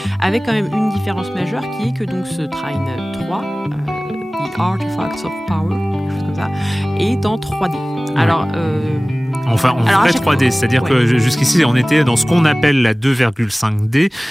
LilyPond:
\new Staff \with { instrumentName = "Clean electric guitar" } { \time 4/4 \key g \major \tempo 4 = 132 << { r8 d'4 g'4 b8 d'8 g'8 | r8 c'4 e'4 g8 c'8 e'8 | r8 fis'4 e'16 fis'8. d'8 e'16 fis'16 e'8 | r8 g'8 d'8 b8 g'8 b16 d'16 g'4 |
r8 g'8 d'8 b8 g'8 d'4. | r8 e'8 c'8 g8 e'8 c'8 g'8 c'8 | r8 fis'8 e'16 fis'16 d'8 e'8 fis'8 fis'8 fis'8 | } \\ { g,4 d4 g,4 d4 | c4 e4 g,4 e4 | d4 a4 a,4 a4 | g,4 d4. g,4. |
r4 d4. g,8 a,8 b,8 | c4 e4. g,4. | d4 a4. a,4. | } >> }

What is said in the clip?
avec quand même une différence majeure qui est que donc ce Trine 3, euh, The Artifacts of Power, quelque chose comme ça, est en 3D. Ouais. Alors, euh, Enfin, en Alors, vrai chaque 3D, fois- c'est-à-dire ouais. que jusqu'ici, on était dans ce qu'on appelle la 2,5D,